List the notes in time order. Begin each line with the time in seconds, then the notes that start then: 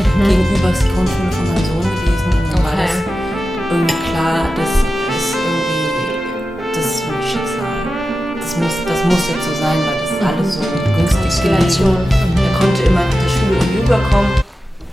Already playing: C3 C4 F4 G4 A4 C5
0.04 F1 C4 F4 A4 C5, kick, closed hi-hat
0.30 F1 C4 F4 A4, kick, closed hi-hat
0.44 closed hi-hat
0.55 F1 C4 F4 C5, snare, clap
0.80 F1 C4 F4 A4, kick, closed hi-hat
0.95 closed hi-hat
1.05 G1 G2 D3 B3 D4 G4, closed hi-hat
1.30 G1 B3 D4 G4 A4, closed hi-hat
1.46 closed hi-hat
1.55 G1 B3 D4 F4, snare, clap
1.81 G1 B3 D4 G4 B4, closed hi-hat
1.96 closed hi-hat
2.06 G1 B3 D4 E4, kick, closed hi-hat
2.31 G1 B3 D4 E4, kick, closed hi-hat
2.45 closed hi-hat
2.57 A4, kick, crash
3.06 G2 G3 C4 E4 G4
3.32 G3 C4 E4 G4 A4
3.57 G3 C4 E4 G4
3.82 G3 C4 E4 A#4
4.07 G3 C4 E4 A#4
4.31 G3 C4 E4 A4
4.57 G3 C4 E4 G4 A4
4.83 G3 C4 E4 G4
5.08 C3 A3 C4 F4 A4
5.33 A3 C4 F4 A4 C5
5.58 A3 C4 F4 A4
5.83 A3 C4 F4 A4
6.08 A3 C4 F4 C5
6.33 A3 C4 F4 C5
6.58 A3 C4 F4 A4
6.83 C3 A#3 D4 G4 A#4
7.10 G4
7.33 A#3 D4 G4 A4 A#4
7.59 A#3 D4 G4 A#4
7.84 A#3 D4 G4 C5
8.09 A#3 D4 G4 A#4
8.35 A#3 D4 G4 A#4
8.59 A#3 D4 G4 A#4 C5
8.85 A#3 D4 G4 C5
9.10 C3 A#3 D4 F4 A#4
9.34 A#3 D4 F4 G4 D5
9.60 A#3 D4 F4 C5
9.85 A#3 D4 F4 A4
10.10 A#3 D4 F4 A4
10.35 A#3 D4 F4 A#4
10.60 A#3 D4 F4 A4 D5, snare
10.75 high tom
10.86 A#3 D4 F4 G4, mid tom
11.00 floor tom
11.10 C2 G2 C4 E4 G4 A4 C5 E5 A5, kick, ride
11.25 snare
11.36 C2 C4 E4 G4 D5 E5, ride
11.61 C2 C4 E4 G4 D5, snare, clap, ride
11.86 C2 C4 E4 G4 A#4, ride
12.10 C2 C4 E4 G4 A4 E5 G5, kick, ride
12.36 C2 C4 E4 G4 C5 D5, ride
12.60 C2 C4 E4 G4 A#4 C5, snare, clap, ride
12.86 C2 C4 E4 G4 C5, kick, ride
13.10 C2 C3 C4 F4 A4 C5 A5, ride
13.36 C2 C4 F4 A4 C5, ride
13.51 A#4
13.60 C2 C4 F4 A4 C5, snare, clap, ride
13.82 D5
13.86 C2 C4 F4 A4 C5 D5, ride
14.11 C2 C4 F4 A4 D5, kick, ride
14.36 C2 C4 F4 A4 C5, kick, ride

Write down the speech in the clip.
Gegenüber ist die Grundschule von meinem Sohn gewesen und dann war Okay. das irgendwie klar, das ist irgendwie, das ist irgendwie Schicksal. Das muss, das muss jetzt so sein, weil das ist alles so günstig gelegen. Konstellation. Er konnte immer nach der Schule irgendwie rüberkommen.